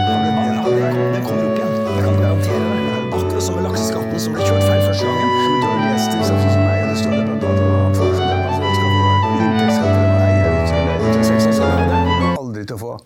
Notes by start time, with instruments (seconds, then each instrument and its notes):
Already playing: harpsichord D4 F#4, violin F#5
0.07 cello A2, harpsichord A2
0.63 harpsichord B2 B3 F#4, violin D5
0.67 cello B2
0.82 violin E5
0.95 violin C#5
1.13 violin D5
1.26 harpsichord A2, cello A2, violin C#5
1.86 harpsichord G2 B3 E4, cello G2, violin B4
2.03 violin C#5
2.21 violin D5
2.36 violin C#5
2.48 harpsichord A2 D4 F#4, cello A2, violin B4
3.13 harpsichord F#2, cello F#2, violin A4
3.71 harpsichord A3 C#4 E4
3.76 harpsichord A2, cello A2
4.35 harpsichord B3 D4 G4, violin D5
4.39 cello G2, harpsichord G2
5.00 harpsichord B2, cello B2, violin B5
5.62 cello A2, harpsichord A2, violin A5
5.79 violin G5
5.92 violin F#5
6.20 cello G2, harpsichord A3 C#4 E4, violin E5
6.24 harpsichord G2
6.82 cello A2, harpsichord A2
7.12 violin D5
7.40 harpsichord G2, cello G2, violin C#5
7.98 cello F#2, harpsichord A3 D4 F#4, violin D5
8.03 harpsichord F#2
8.18 violin F#5
8.32 violin G5
8.48 violin A5
8.63 cello G2, harpsichord G2, violin B5
9.23 harpsichord A2, cello A2, violin A5
9.40 violin G5
9.53 violin F#5
9.69 violin D5
9.79 harpsichord B3 D4 E4
9.83 cello G2, harpsichord G2, violin E5
10.43 cello E2, harpsichord E2
10.72 violin D5
10.89 violin B4
11.00 cello A2, harpsichord A3 C#4 E4, violin C#5
11.04 harpsichord A2
11.59 cello F2, harpsichord B3 C#4 G#4, violin F5
11.63 harpsichord F2
11.79 violin G#5
11.92 violin A5
12.07 violin B5
12.20 cello F3, harpsichord F3, violin C#6